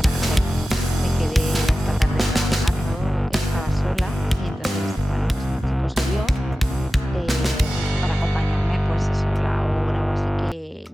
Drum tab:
CC |----------------|----------------|--------------x-|----------------|
HH |o---o---o-------|o---o---o---o---|o---o---o-------|----------------|
SD |-o--o----o---ooo|----o-------o---|----o-------oo--|----------------|
BD |o-o-----o-o-o---|o-------o-o-----|o-----o-o-o---o-|----------------|